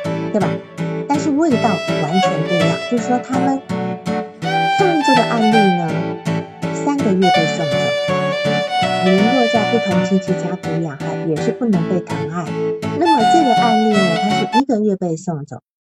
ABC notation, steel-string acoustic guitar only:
X:1
M:4/4
L:1/16
Q:"Swing" 1/4=164
K:D
V:1 name="Steel-string acoustic guitar"
[A,,E,G,CEA]2 z2 [A,,E,G,CEA] z3 [A,,E,G,CEA]2 z2 [A,,E,G,CEA] z3 | [A,,E,G,CEA]2 z2 [A,,E,G,CEA] z3 [A,,E,G,CEA]2 z2 [A,,E,G,CEA] z3 | [B,,F,A,DF]2 z2 [B,,F,A,DF] z3 [B,,F,A,DF]2 z2 [B,,F,A,DF] z3 | [E,B,DG]2 z2 [E,B,DG] z3 [E,B,DG]2 z2 [E,B,DG] z3 |
[A,,E,G,CEA]2 z2 [A,,E,G,CEA] z3 [A,,E,G,CEA]2 z2 [A,,E,G,CEA] z3 | [D,F,A,CF]2 z2 [D,F,A,CF] z3 [D,F,A,CF]2 z2 [D,F,A,CF] z3 | [B,,F,B,DFc]2 z2 [B,,F,B,DFc] z3 [B,,F,B,DFc]2 z2 [B,,F,B,DFc] z3 | [E,B,DG]2 z2 [E,B,DG] z3 [E,B,DG]2 z2 [E,B,DG] z3 |
[A,,E,A,CEA]2 z2 [A,,E,A,CEA] z3 [A,,E,A,CEA]2 z2 [A,,E,A,CEA] z3 | [D,F,A,CF]2 z2 [D,F,A,CF] z3 [D,F,A,CF]2 z2 [D,F,A,CF] z3 |]